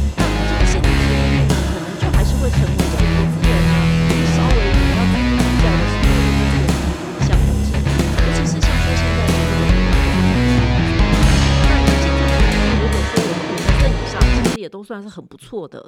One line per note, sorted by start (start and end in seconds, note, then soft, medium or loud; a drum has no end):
0.18 0.58 G#1 medium
0.18 0.59 G#2 medium
0.18 0.59 G#3 medium
0.18 snare loud
0.18 open hi-hat medium
0.60 0.71 F#1 medium
0.60 0.72 F#2 medium
0.60 0.72 F#3 medium
0.60 kick medium
0.72 0.83 C#1 medium
0.72 0.83 C#2 medium
0.84 1.33 C#1 medium
0.84 1.36 C#2 medium
0.84 1.37 C#3 loud
0.84 kick loud
0.84 open hi-hat medium
1.38 1.68 C#1 medium
1.38 1.62 C#2 medium
1.49 snare loud
1.49 open hi-hat medium
2.02 2.14 C#1 medium
2.02 2.12 C#2 medium
2.13 2.53 C#1 medium
2.13 2.47 C#2 medium
2.13 kick medium
2.13 open hi-hat medium
2.56 2.66 C#1 medium
2.56 2.66 C#2 medium
2.67 2.97 C#1 medium
2.67 2.91 C#2 medium
2.79 snare loud
2.79 open hi-hat medium
2.99 3.19 E1 medium
2.99 3.19 E2 medium
2.99 3.19 E3 loud
2.99 kick loud
3.42 4.46 E1 medium
3.42 4.48 E2 loud
3.42 4.48 E3 loud
3.42 kick loud
3.42 open hi-hat medium
4.09 snare loud
4.09 open hi-hat medium
4.49 4.72 F#1 medium
4.49 4.72 F#2 medium
4.49 4.72 F#3 medium
4.49 kick loud
4.73 4.93 C#1 medium
4.73 4.93 C#2 medium
4.73 4.93 C#3 loud
4.73 kick loud
4.73 open hi-hat soft
4.93 5.13 F#1 medium
4.93 5.13 F#2 medium
4.93 5.13 F#3 loud
5.14 5.37 B1 loud
5.14 5.37 B2 medium
5.14 5.38 B3 loud
5.38 5.57 B1 medium
5.38 5.58 B2 medium
5.38 5.58 B3 loud
5.38 snare loud
5.38 open hi-hat medium
5.59 5.78 E1 medium
5.59 5.78 E2 medium
5.59 5.79 E3 loud
5.59 kick loud
5.79 6.01 G#1 medium
5.79 6.02 G#2 medium
5.79 6.03 G#3 medium
6.03 6.53 C#1 medium
6.03 6.55 C#2 loud
6.03 6.56 C#3 loud
6.03 kick loud
6.03 open hi-hat medium
6.56 6.86 C#1 medium
6.56 6.80 C#2 medium
6.68 snare loud
6.68 open hi-hat medium
7.20 7.32 C#1 medium
7.20 7.31 C#2 medium
7.32 7.71 C#1 medium
7.32 7.66 C#2 medium
7.32 kick medium
7.32 open hi-hat medium
7.74 7.85 C#1 medium
7.74 7.85 C#2 medium
7.86 8.16 C#1 medium
7.86 8.10 C#2 medium
7.86 snare soft
7.98 snare loud
7.98 open hi-hat medium
8.18 8.38 E1 loud
8.18 8.38 E2 medium
8.18 8.38 E3 loud
8.18 kick loud
8.63 9.65 E1 loud
8.63 9.68 E2 medium
8.63 9.68 E3 loud
8.63 kick loud
8.63 open hi-hat medium
9.28 snare loud
9.28 open hi-hat medium
9.69 9.91 F#1 medium
9.69 9.92 F#2 medium
9.69 9.92 F#3 loud
9.69 kick loud
9.93 10.12 C#1 loud
9.93 10.12 C#2 medium
9.93 10.13 C#3 loud
9.93 kick loud
9.93 open hi-hat medium
10.13 10.32 F#1 loud
10.13 10.33 F#2 medium
10.13 10.33 F#3 loud
10.34 10.56 B1 loud
10.34 10.57 B2 loud
10.34 10.57 B3 medium
10.47 snare soft
10.57 10.76 B1 medium
10.57 10.77 B2 medium
10.57 10.77 B3 medium
10.57 high tom medium
10.77 10.97 E1 medium
10.77 10.98 E2 medium
10.77 10.98 E3 loud
10.99 11.21 G#1 loud
10.99 11.21 G#2 loud
10.99 11.22 G#3 medium
10.99 kick medium
11.13 snare medium
11.22 11.61 C#1 loud
11.22 11.62 C#2 medium
11.22 11.62 C#3 loud
11.22 kick loud
11.22 crash loud
11.63 12.36 C#2 loud
11.63 12.39 C#3 loud
11.63 12.39 C#4 loud
11.63 kick loud
11.63 ride medium
11.87 snare loud
11.87 ride loud
12.28 ride medium
12.39 12.70 G#1 medium
12.39 12.70 G#2 medium
12.39 12.71 G#3 loud
12.39 kick loud
12.39 snare soft
12.52 ride loud
12.71 13.02 C#1 medium
12.71 12.99 C#2 medium
12.92 ride medium
13.16 snare loud
13.16 ride loud
13.58 snare soft
13.58 ride medium
13.69 13.79 C#1 loud
13.69 13.79 C#2 medium
13.69 13.80 C#3 medium
13.69 kick loud
13.80 muted distorted electric guitar stroke medium
13.80 muted fingered electric bass stroke soft
13.80 kick loud
13.80 ride loud
14.21 14.32 B1 loud
14.21 14.32 B2 loud
14.21 14.33 B3 loud
14.21 kick loud
14.21 ride medium
14.44 snare loud
14.44 ride loud